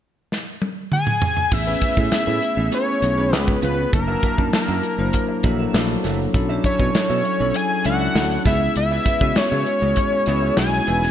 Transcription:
0.32 snare
0.62 high tom
0.92 analog synth lead G#5, mid tom
1.07 mid tom
1.22 floor tom
1.37 floor tom
1.51 fingered electric bass A1, tine electric piano A3 B3 C#4 E4 G#4, analog synth lead E5, muted clean electric guitar stroke, kick, crash
1.67 clean electric guitar C#4 G#4 B4
1.81 clean electric guitar C#4 G#4 B4, kick, closed hi-hat
1.97 fingered electric bass A2, tine electric piano A3 B3 C#4 E4 G#4, muted clean electric guitar stroke, kick
2.12 analog synth lead E5, muted clean electric guitar stroke, muted fingered electric bass stroke, snare, closed hi-hat
2.27 fingered electric bass A2, clean electric guitar C#4 G#4 B4
2.42 muted clean electric guitar stroke, closed hi-hat
2.57 fingered electric bass A1, tine electric piano A3 B3 C#4 E4 G#4, muted clean electric guitar stroke
2.72 clean electric guitar C#4 G#4 B4, analog synth lead C#5, closed hi-hat
2.87 muted clean electric guitar stroke
3.02 fingered electric bass B1, tine electric piano A3 B3 C#4 E4 G#4, muted clean electric guitar stroke, closed hi-hat
3.18 clean electric guitar C#4 G#4 B4
3.32 fingered electric bass C#2, tine electric piano G#3 B3 C#4 F4 G#4, analog synth lead B4, snare, closed hi-hat
3.48 muted clean electric guitar stroke, kick
3.62 fingered electric bass C#2, clean electric guitar C#4 F4 B4, analog synth lead B4, closed hi-hat
3.78 muted clean electric guitar stroke
3.93 fingered electric bass F#1, tine electric piano F#3 A#3 D4 E4 A5, analog synth lead A#4, muted clean electric guitar stroke, kick, closed hi-hat
4.08 clean electric guitar F#4 A#4 E5
4.23 clean electric guitar F#4 A#4 E5, kick, closed hi-hat
4.38 fingered electric bass F#2, tine electric piano F#3 A#3 D4 E4 A5, muted clean electric guitar stroke, kick
4.53 analog synth lead A#4, muted clean electric guitar stroke, muted fingered electric bass stroke, snare, closed hi-hat
4.68 fingered electric bass F#2, clean electric guitar F#4 A#4 E5
4.83 muted clean electric guitar stroke, closed hi-hat
4.98 fingered electric bass F#1, tine electric piano F#3 A#3 D4 E4 C5, muted clean electric guitar stroke
5.13 muted clean electric guitar stroke, kick, closed hi-hat
5.28 muted clean electric guitar stroke
5.43 fingered electric bass A#1, tine electric piano F#3 A#3 D4 E4 A4, clean electric guitar F#4 A#4 E5, kick, closed hi-hat
5.59 clean electric guitar F#4 A#4 E5
5.73 fingered electric bass A#1, tine electric piano F#3 A3 D4 E4 A4, snare, closed hi-hat
5.80 tine electric piano A#3
5.89 muted clean electric guitar stroke
6.04 fingered electric bass F#1, clean electric guitar F#4 A#4 E5, snare, closed hi-hat
6.20 muted clean electric guitar stroke
6.34 fingered electric bass B1, tine electric piano F#3 C#4 D4 E4 A4, muted clean electric guitar stroke, kick, closed hi-hat
6.49 clean electric guitar A4 D5 E5
6.64 clean electric guitar A4 D5 E5, analog synth lead C#5, kick, closed hi-hat
6.79 fingered electric bass B2, tine electric piano F#3 C#4 D4 E4 F#4, muted clean electric guitar stroke, kick
6.95 analog synth lead C#5, muted clean electric guitar stroke, muted fingered electric bass stroke, snare, closed hi-hat
7.10 fingered electric bass B2, clean electric guitar A4 D5 E5
7.25 muted clean electric guitar stroke, closed hi-hat
7.40 fingered electric bass B1, tine electric piano F#3 C#4 D4 E4 A4, muted clean electric guitar stroke
7.54 analog synth lead G#5, muted clean electric guitar stroke, closed hi-hat
7.70 muted clean electric guitar stroke
7.85 fingered electric bass C#2, tine electric piano F#3 C#4 D4 E4 A4, clean electric guitar A4 D5 E5, analog synth lead F#5, closed hi-hat
8.01 clean electric guitar A4 D5 E5
8.15 fingered electric bass D2, tine electric piano F#3 C#4 D4 E4 A4, snare, closed hi-hat
8.31 muted clean electric guitar stroke
8.45 fingered electric bass C#2, tine electric piano G#3 B3 C#4 E4 F#4, clean electric guitar G#4 B4 E5, analog synth lead E5, kick, snare, closed hi-hat
8.53 tine electric piano G#4
8.61 muted clean electric guitar stroke
8.76 fingered electric bass C#2, analog synth lead E5, muted clean electric guitar stroke, closed hi-hat
8.91 clean electric guitar G#4 B4 E5
9.06 clean electric guitar G#4 B4 E5, kick, closed hi-hat
9.21 fingered electric bass C#3, tine electric piano G#3 B3 C#4 E4 F#4, muted clean electric guitar stroke, kick
9.36 analog synth lead C#5, muted fingered electric bass stroke, muted clean electric guitar stroke, snare, closed hi-hat
9.52 fingered electric bass C#3, clean electric guitar G#4 B4 E5
9.66 muted clean electric guitar stroke, closed hi-hat
9.81 fingered electric bass C#2, tine electric piano G#3 B3 C#4 E4 G#4, muted clean electric guitar stroke
9.96 muted clean electric guitar stroke, kick, closed hi-hat
10.12 muted clean electric guitar stroke
10.26 fingered electric bass C#2, tine electric piano G#3 B3 C#4 E4 G#4, clean electric guitar G#4 B4 E5, closed hi-hat
10.42 clean electric guitar G#4 B4 E5
10.57 fingered electric bass B1, tine electric piano G#3 B3 C#4 D#4 F#4, analog synth lead G#5, snare, closed hi-hat
10.64 tine electric piano E4
10.73 muted clean electric guitar stroke
10.87 fingered electric bass E1, clean electric guitar G#4 B4 E5, closed hi-hat
11.03 muted clean electric guitar stroke, snare

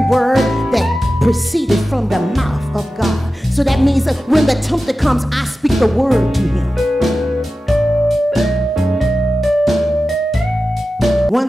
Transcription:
Already playing: fingered electric bass G1, clean electric guitar G5
0.12 closed hi-hat
0.35 fingered electric bass A1, upright piano G3 B3 C#4 E4, clean electric guitar B5, snare, closed hi-hat
0.77 fingered electric bass E2, closed hi-hat
0.81 clean electric guitar B5
1.02 fingered electric bass E1, kick, closed hi-hat
1.45 closed hi-hat
1.68 fingered electric bass G#1, snare, closed hi-hat
2.08 upright piano G#3 B3 D4 F#4, clean electric guitar A5, closed hi-hat
2.35 fingered electric bass D2, kick, closed hi-hat
2.78 closed hi-hat
3.00 fingered electric bass E1, snare, closed hi-hat
3.43 fingered electric bass B1, closed hi-hat
3.67 fingered electric bass E1, upright piano G#3 B3 D4 F#4, kick, closed hi-hat
4.11 closed hi-hat
4.34 fingered electric bass G#1, snare, closed hi-hat
4.78 snare, closed hi-hat
5.02 fingered electric bass D2, kick, closed hi-hat
5.45 closed hi-hat
5.69 fingered electric bass E1, kick, snare, closed hi-hat
6.10 fingered electric bass A#1, upright piano A3 C#4 D#4 G#4, closed hi-hat
6.35 fingered electric bass B1, kick, closed hi-hat
6.77 clean electric guitar B4, closed hi-hat
7.00 fingered electric bass D#2, upright piano A3 C#4 D#4 F#4, snare, closed hi-hat
7.44 closed hi-hat
7.68 fingered electric bass A1, clean electric guitar D5, kick, closed hi-hat
8.11 closed hi-hat
8.33 fingered electric bass B1, clean electric guitar D#5, snare, closed hi-hat
8.76 fingered electric bass F#2, upright piano A3 C#4 D#4 G#4, closed hi-hat
9.00 fingered electric bass B1, clean electric guitar D#5, kick, closed hi-hat
9.43 clean electric guitar D5, closed hi-hat
9.67 fingered electric bass D#2, snare, closed hi-hat
10.09 clean electric guitar D#5, closed hi-hat
10.34 fingered electric bass A1, clean electric guitar F#5, kick, closed hi-hat
10.77 closed hi-hat
10.99 fingered electric bass B1, clean electric guitar D5, snare, closed hi-hat

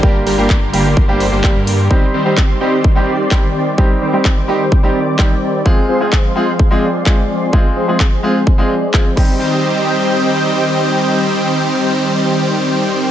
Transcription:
Already playing: analog synth pad G4 A#4 D5
0.03 supersaw synth D3 G3 A#3 G4 A#4, grand piano G3 A#3 D4 G4, analog synth pad C6, kick
0.27 detuned saw bass G1, supersaw synth D3 G3 A#3 G4 A#4, open hi-hat
0.38 detuned saw bass G1, supersaw synth D3 G3 A#3 G4 A#4, grand piano G3 A#3 D4 G4
0.50 kick, clap
0.73 detuned saw bass G1, supersaw synth D3 G3 A#3 G4 A#4, grand piano G3 A#3 D4 G4, open hi-hat
0.97 kick
1.08 detuned saw bass G1, supersaw synth D3 G3 A#3 G4 C5, grand piano G3 A#3 D4 G4
1.20 open hi-hat
1.32 detuned saw bass G1, supersaw synth D3 G3 A#3 G4 C5
1.43 grand piano G3 A#3 D4 G4, kick, clap
1.55 detuned saw bass G2, supersaw synth D3 G3 A#3 G4 A#4
1.67 open hi-hat
1.90 supersaw synth D#3 G3 C4 G4 C5, grand piano G3 C4 D#4 G4, analog synth pad D#4 C5 C6, kick
2.14 supersaw synth D#3 G3 C4 G4 C5
2.25 supersaw synth D#3 G3 C4 G4 C5, grand piano G3 C4 D#4 G4
2.37 kick, clap
2.60 supersaw synth D#3 G3 C4 G4 C5, grand piano G3 C4 D#4 G4
2.84 kick
2.95 supersaw synth D#3 G3 C4 G4 D5, grand piano G3 C4 D#4 G4
3.31 supersaw synth D#3 G3 C4 G4 D5, grand piano G3 C4 D#4 G4, kick, clap
3.78 supersaw synth D#3 G3 C4 G4 C5, grand piano G3 C4 D#4 G4, analog synth pad D6, kick
4.02 supersaw synth D#3 G3 C4 G4 C5
4.13 supersaw synth D#3 G3 C4 G4 C5, grand piano G3 C4 D#4 G4
4.25 kick, clap
4.48 supersaw synth D#3 G3 C4 G4 C5, grand piano G3 C4 D#4 G4
4.72 kick
4.83 supersaw synth D#3 G3 C4 G4 D5, grand piano G3 C4 D#4 G4
5.18 supersaw synth D#3 G3 C4 G4 D5, grand piano G3 C4 D#4 G4, kick, clap
5.65 supersaw synth F3 G#3 C4 G#4 C5, grand piano G#3 C4 F4 G#4, analog synth pad G#4 F5 C6, kick
5.89 supersaw synth F3 G#3 C4 G#4 C5
6.00 supersaw synth F3 G#3 C4 G#4 C5, grand piano G#3 C4 F4 G#4
6.13 kick, clap
6.35 supersaw synth F3 G#3 C4 G#4 C5, grand piano G#3 C4 F4 G#4
6.59 kick
6.70 supersaw synth F3 G#3 C4 G#4 D5, grand piano G#3 C4 F4 G#4
7.06 supersaw synth F3 G#3 C4 G#4 D5, grand piano G#3 C4 F4 G#4, kick, clap
7.52 supersaw synth F3 G#3 C4 G#4 C5, grand piano G#3 C4 F4 G#4, analog synth pad D#5, kick
7.77 supersaw synth F3 G#3 C4 G#4 C5
7.88 supersaw synth F3 G#3 C4 G#4 C5, grand piano G#3 C4 F4 G#4
8.00 kick, clap
8.23 supersaw synth F3 G#3 C4 G#4 C5, grand piano G#3 C4 F4 G#4
8.47 kick
8.58 supersaw synth F3 G#3 C4 G#4 D5, grand piano G#3 C4 F4 G#4
8.82 supersaw synth F3 G#3 C4 G#4 D5
8.93 grand piano G#3 C4 F4 G#4, kick, clap
9.06 supersaw synth F3 G#3 C4 G#4 C5
9.15 supersaw synth D#3 G3 C4 G4 C5, grand piano G3 C4 D#4 G4, analog synth pad C4 D#4 G4 D#5 G5, kick, crash

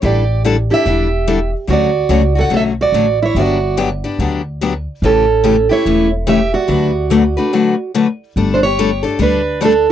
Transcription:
0.02 upright bass A1, steel-string acoustic guitar D3 G3 D4 E4 G4 A4 D5
0.45 steel-string acoustic guitar D3 G3 D4 E4 A4
0.70 steel-string acoustic guitar D4 E4 G4 A4 E5
0.86 upright bass E1, steel-string acoustic guitar D3 G3 D4 E4 A4
1.27 steel-string acoustic guitar D3 G3 D4 E4 A4
1.67 upright bass D2, steel-string acoustic guitar D3 F#3 A3 C#4 F#4
1.73 steel-string acoustic guitar D5
2.09 upright bass C#2, steel-string acoustic guitar D3 F#3 A3 C#4 F#4
2.35 steel-string acoustic guitar A3 C#4 F#4 A4
2.41 steel-string acoustic guitar F#5
2.50 upright bass B1, steel-string acoustic guitar D3 F#3 A3 C#4 F#4 A4
2.57 steel-string acoustic guitar E5
2.81 steel-string acoustic guitar F#4 D5
2.92 upright bass A1, steel-string acoustic guitar D3 F#3 A3 C#4 F#4
3.22 steel-string acoustic guitar E4 C#5
3.35 upright bass G1, steel-string acoustic guitar D3 F#3 B3 D4 G4
3.40 steel-string acoustic guitar F#4 D5
3.77 steel-string acoustic guitar D3 F#3 B3 D4 G4
4.04 steel-string acoustic guitar B3 D4 G4
4.19 upright bass D2, steel-string acoustic guitar D3 F#3 B3 D4 G4
4.61 steel-string acoustic guitar D3 F#3 B3 D4 G4
5.02 upright bass A1, steel-string acoustic guitar C#3 E3 A3 C#4 G4 A4
5.44 steel-string acoustic guitar C#3 E3 A3 C#4 G4
5.69 steel-string acoustic guitar A3 C#4 E4 G4 C#5
5.86 upright bass E1, steel-string acoustic guitar C#3 E3 A3 C#4 G4
6.27 steel-string acoustic guitar C#3 E3 A3 C#4 G4 E5
6.54 steel-string acoustic guitar F#4 D5
6.68 upright bass D2, steel-string acoustic guitar D3 F#3 A3 D4 F#4 B4
7.10 steel-string acoustic guitar D3 F#3 A3 D4 F#4 B4
7.37 steel-string acoustic guitar A3 D4 F#4 B4
7.53 steel-string acoustic guitar D3 F#3 A3 D4 F#4 B4
7.94 steel-string acoustic guitar D3 F#3 A3 D4 F#4 B4
8.36 upright bass G1, steel-string acoustic guitar G3 A3 D4 A4
8.54 steel-string acoustic guitar D4 C5
8.63 steel-string acoustic guitar G4 C#5
8.79 steel-string acoustic guitar G3 A3 D4 A4
9.03 steel-string acoustic guitar A3 D4 A4
9.19 upright bass D2, steel-string acoustic guitar G3 A3 D4 A4
9.23 steel-string acoustic guitar B4
9.61 steel-string acoustic guitar G3 A3 D4 A4
9.65 steel-string acoustic guitar A4

